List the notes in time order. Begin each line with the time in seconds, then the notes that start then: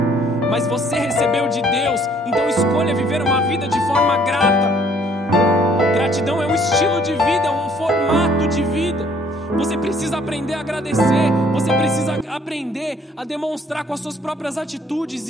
Already playing: A#2 C3 E3 D4
0.42 D5
0.93 E5
1.11 E5
1.16 A#4 D5 F5
1.64 G5
1.86 F5
2.33 A4 B4 E5
2.57 G2 F3 A3 B3
3.26 G5
3.72 A5
3.95 D5 F5 B5
4.41 G3 B4 D5 G5
4.45 B3
5.29 G2 F3 A5
5.34 A3 D5 F5
5.39 B3
5.79 A4 B4 E5
6.49 F5
6.72 B4 D5 G5
7.20 D5 F5 A5
7.89 G#4 B4 E5
8.08 E2 E3 G#3
8.13 D4
9.50 G#3 B3 E4
10.92 A2 E3
10.98 G3 C5 E5 A5
11.04 C4
11.69 C5 E5 G5
12.17 E3